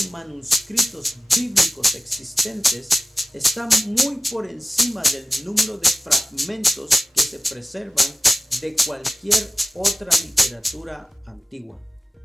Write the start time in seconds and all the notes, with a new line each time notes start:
0.52 shaker
0.78 shaker
1.05 shaker
1.31 shaker
1.57 shaker
1.84 shaker
2.12 shaker
2.38 shaker
2.65 shaker
2.91 shaker
3.18 shaker
3.45 shaker
3.72 shaker
3.98 shaker
4.25 shaker
4.79 shaker
5.05 shaker
5.32 shaker
5.58 shaker
5.85 shaker
6.12 shaker
6.38 shaker
6.65 shaker
6.92 shaker
7.18 shaker
7.45 shaker
7.98 shaker
8.25 shaker
8.52 shaker
8.79 shaker
9.05 shaker
9.32 shaker
9.59 shaker
9.85 shaker
10.12 shaker
10.38 shaker
10.65 shaker